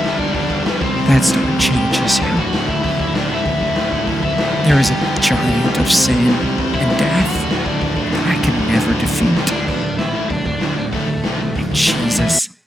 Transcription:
Already playing: E4 E5
0.02 G1 G2 D3 G3, snare, open hi-hat
0.18 G2 D3 G3 D4 D5, kick
0.33 G1 G2 D3 G3 D4 D5, kick, open hi-hat
0.49 G2 D3 G3, kick
0.64 G1 G2 D3 G3 B3 B4, snare, open hi-hat
0.80 C2 C3 G3 C4 C5, kick
0.94 C2 C3 G3 C4, open hi-hat
1.11 C2 C3 G3 C4, kick
1.24 C2 C4, snare, open hi-hat
1.28 C3 G3
1.43 C2 C3 G3 C4, kick
1.57 C2 C3 G3 C4, kick, open hi-hat
1.73 C3 G3 C4 G4 G5, kick
1.89 C2 C3 G3 C4, snare, open hi-hat
2.04 C2 C3 G3 C4
2.20 D1 D2 A2 D3 A4 A5, kick, open hi-hat
2.36 D2 A2 D3 F#4 F#5, kick
2.51 D1 D2 A2 D3, snare, open hi-hat
2.68 D2 A2 D3 E4 E5, kick
2.83 D1 D2 A2 D3 E4 E5, kick, open hi-hat
2.99 D2 A2 D3, kick
3.14 D1 D2 A2 D3 D4 D5, snare, open hi-hat
3.30 D1 D2 A2 D3 E4
3.34 E5
3.44 D1 D2 A2 D3, kick, open hi-hat
3.60 D1 D2 A2 D3, kick
3.76 D1 D2 A2 D3, snare, open hi-hat
3.91 D1 D2 A2 D3, kick
4.06 D1 D2 A2 D3, kick, open hi-hat
4.22 D2 A2 D3 E4 E5, kick
4.37 D1 D2 A2 D3, snare, open hi-hat
4.53 F#1 D2 A2 D3
4.69 G1 G2 D3 G3 G4 G5, kick, crash
4.83 G2 D3 G3, kick
5.00 G1 G2 D3 G3, snare, open hi-hat
5.15 G2 D3 G3 G4, kick
5.20 G5
5.31 G1 G2 D3 G3, kick, open hi-hat
5.47 G2 D3 G3, kick
5.62 D2 G2 D3 G3, snare, open hi-hat
5.78 C2 C3 G3 C4, kick
5.95 C2 C3 G3 C4, open hi-hat
6.10 C2 C3 G3 C4, kick
6.25 C2 C3 G3 C4, snare, open hi-hat
6.41 C2 C3 G3 C4, kick
6.56 C2 C3 G3 C4, kick, open hi-hat
6.72 C3 G3 C4 E4 E5, kick
6.88 C2 C3 G3 C4, snare, open hi-hat
7.03 C#2 C3 G3 C4
7.18 D1 D2 A2 D3 F#4 F#5, kick, open hi-hat
7.34 D2 A2 D3, kick
7.50 D1 D2 A2 D3, snare, open hi-hat
7.64 D2 A2 D3 D4 D5, kick
7.80 D1 D2 A2 D3, kick, open hi-hat
7.95 D2 A2 D3, kick
8.10 D1 D2 A2 D3, snare, open hi-hat
8.26 D1 D2 A2 D3
8.42 D1 D2 A2 D3, kick, open hi-hat
8.58 D1 D2 A2 D3, kick
8.74 D1 D2 A2 D3, snare, open hi-hat
8.88 D1 D2 A2 D3, kick
9.05 D1 D2 A2 D3, kick, open hi-hat
9.19 D2 A2 D3, kick
9.35 D1 D2 A2 D3, snare, open hi-hat
9.51 D1 D2 A2 D3 D4 D5, snare
9.66 D1 D2 A2 D3 D4 D5, kick, crash
9.82 D1 D2 A2
9.97 A1 D2 A2 E4 E5, snare, open hi-hat
10.12 D2 A2 D3
10.29 B1 D2 A2 D4 D5, kick, open hi-hat
10.46 D1 D2 A2 D4 D5, kick
10.61 D1 D2 A2 D3, snare, open hi-hat
10.77 D1 D2 A2 D4 D5
10.92 D1 D2 A2 D3 A3 A4, kick, open hi-hat
11.08 D1 D2 A2
11.22 B1 D2 A2 D3, snare, open hi-hat
11.40 D2 A2
11.55 D1 D2 A2, kick, open hi-hat
11.71 D1 D2 A2, kick
11.85 A1 D2 A2 D3, snare, open hi-hat
12.01 D1 D2 A2 D4 D5
12.17 E1 E2 B2 E3 E4 E5, kick, open hi-hat
12.33 E1 E2 B2

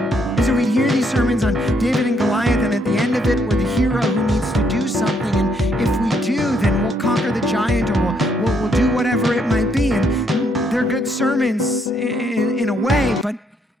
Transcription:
Already playing: G3 E4 F#4 D5 E5
0.11 G#1, muted clean electric guitar stroke, kick, open hi-hat, muted conga, low conga
0.24 G3 D4 F#4
0.37 A1 A3 C4 G4 B4, kick, closed hi-hat, muted conga, low conga
0.50 muted clean electric guitar stroke, high conga
0.63 C4 G4 B4, closed hi-hat, muted conga
0.76 A2 A3 C4 G4 B4, high conga
0.90 snare, clap, closed hi-hat, muted conga
1.02 A1, muted clean electric guitar stroke
1.15 A2 A3 C4 G4 B4, kick, closed hi-hat
1.29 muted clean electric guitar stroke
1.41 A3 C4 G4 B4, kick, closed hi-hat, low conga
1.55 A1, muted clean electric guitar stroke
1.67 A2 C4 G4 B4, kick, closed hi-hat, muted conga, high conga
1.81 muted clean electric guitar stroke
1.94 A3 C4 G4 B4, muted clean electric guitar stroke, snare, clap, closed hi-hat, muted conga
2.07 muted clean electric guitar stroke
2.19 G#1 C4 G4 B4, open hi-hat, muted conga, low conga
2.33 muted clean electric guitar stroke
2.46 A1 A3 C4 G4 B4, kick, closed hi-hat, muted conga, low conga
2.58 muted clean electric guitar stroke, high conga
2.72 C4 G4 B4, closed hi-hat
2.85 A2 A3 C4 G4 B4, high conga
2.98 snare, clap, closed hi-hat, muted conga
3.11 A1, muted clean electric guitar stroke
3.24 A2 A3 C4 G4 B4, kick, closed hi-hat
3.37 muted clean electric guitar stroke, closed hi-hat
3.50 A2 A3 C4 G4 B4, kick, closed hi-hat, low conga
3.64 G2, muted clean electric guitar stroke
3.77 C4 G4 B4, kick, closed hi-hat, muted conga, high conga
3.90 C2, muted clean electric guitar stroke
4.02 A3 C4 G4 B4, snare, clap, closed hi-hat, muted conga
4.16 D#1, muted clean electric guitar stroke
4.29 E1, muted clean electric guitar stroke, kick, open hi-hat, muted conga, low conga
4.42 D#1 C4 G4 B4
4.55 E1 G3 D4 E4 F#4 D5, kick, closed hi-hat, muted conga, low conga
4.67 muted clean electric guitar stroke, high conga
4.81 G3 D4 F#4, closed hi-hat
4.94 E2 G3 D4 E4 F#4 D5, high conga
5.07 snare, clap, closed hi-hat, muted conga
5.20 E1, muted clean electric guitar stroke
5.33 E2 G3 D4 E4 F#4 D5, kick, closed hi-hat, muted conga
5.45 muted clean electric guitar stroke
5.59 G3 E4 F#4 D5, kick, closed hi-hat, low conga
5.72 E1, muted clean electric guitar stroke
5.84 E2 G3 D4 F#4, kick, closed hi-hat, muted conga, high conga
5.98 muted clean electric guitar stroke
6.11 G3 D4 E4 F#4 D5, snare, clap, closed hi-hat, muted conga
6.24 muted clean electric guitar stroke
6.38 D#1, muted clean electric guitar stroke, open hi-hat, muted conga, low conga
6.50 G3 D4 F#4
6.63 E1 G3 D4 E4 F#4 D5, kick, closed hi-hat, low conga
6.76 muted clean electric guitar stroke, high conga
6.89 G3 D4 F#4, closed hi-hat, muted conga
7.02 E2 G3 D4 E4 F#4 D5, high conga
7.16 snare, clap, closed hi-hat
7.29 E1, muted clean electric guitar stroke
7.41 E2 G3 D4 E4 F#4 D5, closed hi-hat
7.55 muted clean electric guitar stroke
7.68 G3 E4 F#4 D5, kick, closed hi-hat, muted conga, low conga
7.81 E1, muted clean electric guitar stroke
7.94 E2 G3 D4 F#4, kick, closed hi-hat, muted conga, high conga
8.07 muted clean electric guitar stroke
8.20 A1 G3 D4 E4 F#4 D5, snare, clap, closed hi-hat, muted conga
8.33 muted clean electric guitar stroke
8.46 G#1, muted clean electric guitar stroke, kick, open hi-hat, muted conga, low conga
8.59 G3 D4 F#4
8.72 A1 A3 C4 G4 B4, kick, closed hi-hat, muted conga, low conga
8.85 muted clean electric guitar stroke, high conga
8.98 C4 G4 B4, closed hi-hat, muted conga
9.11 A2 A3 C4 G4 B4, high conga
9.24 muted clean electric guitar stroke, snare, clap, closed hi-hat
9.37 A1, muted clean electric guitar stroke
9.50 A2 A3 C4 G4 B4, kick, closed hi-hat, muted conga
9.63 muted clean electric guitar stroke
9.77 A3 C4 G4 B4, kick, closed hi-hat, muted conga, low conga
9.90 A1, muted clean electric guitar stroke
10.03 A2 C4 G4 B4, kick, closed hi-hat, muted conga, high conga
10.16 muted clean electric guitar stroke
10.28 A3 C4 G4 B4, snare, clap, closed hi-hat, muted conga
10.41 C4 G4 B4
10.54 G#1 C4 G4 B4, open hi-hat, low conga
10.68 muted clean electric guitar stroke
10.80 A3 C4 G4 B4
10.93 muted clean electric guitar stroke
11.06 C4 G4 B4
11.20 A3 C4 G4 B4
11.32 muted clean electric guitar stroke
11.46 muted clean electric guitar stroke
11.59 A3 C4 G4 B4
11.72 muted clean electric guitar stroke
11.85 A3 C4 G4 B4
11.99 muted clean electric guitar stroke
12.11 C4 G4 B4
12.25 muted clean electric guitar stroke
12.37 A3 C4 G4 B4
12.51 muted clean electric guitar stroke
12.64 muted clean electric guitar stroke
12.76 C4 G4 B4
12.89 E1 D3 G3 B3 D4 E4 F#4 G4 D5 F#5 D6, kick, closed hi-hat, crash, muted conga, low conga
13.02 G3 E4 F#4 D5, muted clean electric guitar stroke, high conga
13.16 G3 D4 F#4 B4, closed hi-hat, muted conga

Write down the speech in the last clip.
And so we'd hear these sermons on David and Goliath, and at the end of it, we're the hero who needs to do something. And if we do, then we'll conquer the giant or we'll, we'll, we'll do whatever it might be. And they're good sermons in, in a way, but